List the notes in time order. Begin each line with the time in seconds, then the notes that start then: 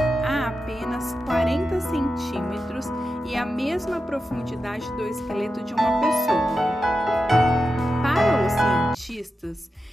Already playing: B1 D#5
0.34 A3
0.81 B3 F#4
1.30 E2 E5
1.85 B3
2.36 G#3
2.85 B3
3.35 G#3
3.82 E4
4.31 B2
4.81 B3
5.30 G#3
5.78 B3 E5 A5
6.03 D#5 B5
6.28 G#3 C#5 A5
6.57 A4 F#5
6.82 E4 B4 G#5
7.07 G#4 E5
7.29 E1 E2 A4 F#5
7.77 B3
8.16 G#3 G#4 E5
8.57 B3 B4 G#5